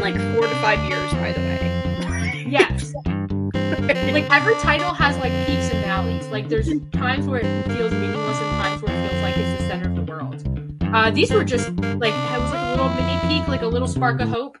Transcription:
Already playing: tenor saxophone A#3
0.04 clean electric guitar F3, muted fingered electric bass stroke
0.15 fingered electric bass G2, tenor saxophone A#3
0.28 clean electric guitar D3
0.40 clean electric guitar D3, tenor saxophone D4
0.52 clean electric guitar C3
0.64 clean electric guitar D3
0.76 fingered electric bass D2
0.88 clean electric guitar D3, tenor saxophone D4
1.01 muted fingered electric bass stroke
1.12 fingered electric bass F2, clean electric guitar E3, tenor saxophone C4
1.36 fingered electric bass F2, clean electric guitar D3
1.61 fingered electric bass F2, clean electric guitar E3
1.85 fingered electric bass F2, clean electric guitar D3
1.97 clean electric guitar F3, muted fingered electric bass stroke
2.09 fingered electric bass F2
2.22 clean electric guitar D3
2.33 clean electric guitar D3
2.46 clean electric guitar C3
2.58 muted clean electric guitar stroke
2.70 fingered electric bass C2
2.82 clean electric guitar D3
2.94 muted fingered electric bass stroke
3.06 fingered electric bass G2, clean electric guitar E3
3.30 fingered electric bass G2, clean electric guitar D3
3.54 fingered electric bass G2, clean electric guitar E3, tenor saxophone C4
3.78 fingered electric bass G2, clean electric guitar D3, tenor saxophone A#3
3.91 clean electric guitar F3, tenor saxophone C4, muted fingered electric bass stroke
4.02 fingered electric bass G2
4.16 clean electric guitar D3
4.27 clean electric guitar D3, tenor saxophone D4
4.40 clean electric guitar C3
4.51 muted clean electric guitar stroke
4.63 fingered electric bass D2
4.76 clean electric guitar D3, tenor saxophone D4
4.88 muted fingered electric bass stroke
5.00 fingered electric bass F2, clean electric guitar E3, tenor saxophone C4
5.24 fingered electric bass F2, clean electric guitar D3
5.48 fingered electric bass F2, clean electric guitar E3
5.72 fingered electric bass F2, clean electric guitar D3
5.85 clean electric guitar F3, muted fingered electric bass stroke
5.97 fingered electric bass F2
6.09 clean electric guitar D3
6.21 clean electric guitar D3
6.33 clean electric guitar C3
6.45 clean electric guitar D3
6.58 fingered electric bass C2
6.69 clean electric guitar D3
6.82 muted fingered electric bass stroke
6.94 fingered electric bass G2, clean electric guitar E3
7.17 fingered electric bass G2, clean electric guitar D3
7.42 fingered electric bass G2, clean electric guitar E3, tenor saxophone C4
7.66 fingered electric bass G2, clean electric guitar D3, tenor saxophone A#3
7.79 clean electric guitar F3, muted fingered electric bass stroke
7.91 fingered electric bass G2, tenor saxophone A#3
8.14 clean electric guitar D3, tenor saxophone D4
8.27 clean electric guitar C3
8.38 clean electric guitar D3
8.51 fingered electric bass D2
8.62 clean electric guitar D3, tenor saxophone D4
8.76 muted fingered electric bass stroke
8.87 fingered electric bass F2, clean electric guitar E3, tenor saxophone C4
9.11 fingered electric bass F2, clean electric guitar D3
9.36 fingered electric bass F2, clean electric guitar E3
9.60 fingered electric bass F2, clean electric guitar D3
9.72 clean electric guitar F3, muted fingered electric bass stroke
9.84 fingered electric bass F2
9.97 clean electric guitar D3
10.08 clean electric guitar D3
10.21 clean electric guitar C3
10.33 clean electric guitar D3
10.45 fingered electric bass C2
10.57 clean electric guitar D3
10.69 muted fingered electric bass stroke
10.81 fingered electric bass G2, clean electric guitar E3
11.05 fingered electric bass G2, clean electric guitar D3
11.29 fingered electric bass G2, clean electric guitar E3, tenor saxophone C4
11.53 fingered electric bass G2, clean electric guitar D3
11.58 tenor saxophone A#3
11.66 clean electric guitar F3, muted fingered electric bass stroke
11.78 fingered electric bass G2
11.82 tenor saxophone A#3
11.92 clean electric guitar D3
12.03 clean electric guitar D3, tenor saxophone D4
12.15 clean electric guitar C3
12.27 clean electric guitar D3
12.39 fingered electric bass D2
12.51 clean electric guitar D3, tenor saxophone F4
12.64 muted fingered electric bass stroke
12.75 fingered electric bass F2, clean electric guitar E3, tenor saxophone E4
12.99 fingered electric bass F2, clean electric guitar D3
13.22 fingered electric bass F2, clean electric guitar E3
13.47 fingered electric bass F2, clean electric guitar D3
13.60 clean electric guitar F3, muted fingered electric bass stroke
13.72 fingered electric bass F2
13.85 clean electric guitar D3
13.96 fingered electric bass C3, clean electric guitar D3
14.09 clean electric guitar C3
14.20 fingered electric bass A2, clean electric guitar D3

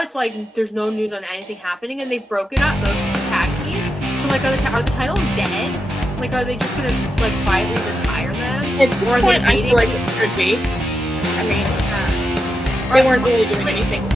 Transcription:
0.25 closed hi-hat
0.84 closed hi-hat
1.42 closed hi-hat
2.00 closed hi-hat
2.57 fingered electric bass G1, overdriven electric guitar G2 D3 G3, kick, open hi-hat
2.85 fingered electric bass C2, overdriven electric guitar C3 G3 C4, kick, open hi-hat
3.14 snare, open hi-hat
3.43 fingered electric bass G1, overdriven electric guitar G2 D3, kick, open hi-hat
3.58 fingered electric bass G1, overdriven electric guitar G2 D3, snare
3.72 fingered electric bass A#1, overdriven electric guitar A#2 F3, open hi-hat
3.87 fingered electric bass G1, overdriven electric guitar G2 D3
4.01 fingered electric bass C2, overdriven electric guitar C3 G3 C4, open hi-hat
4.29 fingered electric bass G1, overdriven electric guitar G2 D3, snare, open hi-hat
4.44 fingered electric bass G1, overdriven electric guitar G2 D3 G3
4.58 kick, open hi-hat
4.73 fingered electric bass G1, overdriven electric guitar G2 D3
4.87 fingered electric bass G1, overdriven electric guitar G2 D3, kick, open hi-hat
5.02 fingered electric bass G1, overdriven electric guitar G2 D3
5.16 fingered electric bass C2, overdriven electric guitar C3 G3 C4, kick, open hi-hat
5.45 fingered electric bass F2, overdriven electric guitar F3 C4 F4, snare, open hi-hat
5.73 fingered electric bass G1, overdriven electric guitar G2 D3, open hi-hat
5.89 fingered electric bass G1, overdriven electric guitar G2 D3, snare
6.02 fingered electric bass G1, overdriven electric guitar G2 D3, kick, open hi-hat
6.18 fingered electric bass G1, overdriven electric guitar G2 D3
6.32 fingered electric bass G1, overdriven electric guitar G2 D3, open hi-hat
6.60 snare, open hi-hat
6.75 fingered electric bass G1, overdriven electric guitar G2 D3
6.89 fingered electric bass C2, overdriven electric guitar C3 G3, kick, open hi-hat
7.04 fingered electric bass G1, overdriven electric guitar G2 D3
7.18 fingered electric bass C2, overdriven electric guitar C3 G3 C4, kick, open hi-hat
7.47 fingered electric bass F2, overdriven electric guitar F3 C4 F4, kick, open hi-hat
7.76 snare, open hi-hat
8.04 fingered electric bass C2, overdriven electric guitar C3 G3, kick, open hi-hat
8.19 fingered electric bass C2, overdriven electric guitar C3 G3
8.33 fingered electric bass D#2, overdriven electric guitar D#3 A#3, open hi-hat
8.47 fingered electric bass C2, overdriven electric guitar C3 G3
8.61 fingered electric bass F2, overdriven electric guitar F3 C4 F4, open hi-hat
8.91 fingered electric bass C2, overdriven electric guitar C3 G3, snare, open hi-hat
9.05 fingered electric bass C2, overdriven electric guitar C3 G3 C4
9.20 kick, open hi-hat
9.34 fingered electric bass C2, overdriven electric guitar C3 G3
9.49 fingered electric bass C2, overdriven electric guitar C3 G3, kick, open hi-hat
9.62 fingered electric bass C2, overdriven electric guitar C3 G3
9.78 fingered electric bass F2, overdriven electric guitar F3 C4 F4, kick, open hi-hat
10.06 fingered electric bass A#2, overdriven electric guitar A#3 F4 A#4, snare, open hi-hat
10.35 fingered electric bass F2, overdriven electric guitar F3 C4 F4, open hi-hat
10.64 kick, open hi-hat
10.79 fingered electric bass D#2, overdriven electric guitar D#3 A#3 D#4
10.94 open hi-hat
11.22 fingered electric bass F2, overdriven electric guitar F3 C4 F4, snare
11.51 fingered electric bass C2, overdriven electric guitar C3 G3, mid tom
11.65 fingered electric bass D#2, overdriven electric guitar D#3 A#3, floor tom
11.79 fingered electric bass C2, overdriven electric guitar C3 G3 C4, kick, crash
12.08 fingered electric bass F2, overdriven electric guitar F3 C4 F4, kick, open hi-hat
12.36 snare, open hi-hat
12.66 fingered electric bass C2, overdriven electric guitar C3 G3, kick, crash
12.82 fingered electric bass C2, overdriven electric guitar C3 G3
12.96 fingered electric bass D#2, overdriven electric guitar D#3 A#3
13.11 fingered electric bass C2, overdriven electric guitar C3 G3
13.24 fingered electric bass F2, overdriven electric guitar F3 C4 F4, open hi-hat
13.53 fingered electric bass C2, overdriven electric guitar C3 G3, snare, open hi-hat
13.68 fingered electric bass C2, overdriven electric guitar C3 G3 C4
13.82 kick, open hi-hat
13.97 fingered electric bass C2, overdriven electric guitar C3 G3
14.10 fingered electric bass C2, kick, open hi-hat

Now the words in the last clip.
it's like there's no news on anything happening, and they've broken up most of the tag teams. So like, are the ta- are the titles dead? Like, are they just gonna like quietly retire them? At this or are point, they waiting? I feel like it should be. I mean, yeah. they weren't really doing like, anything with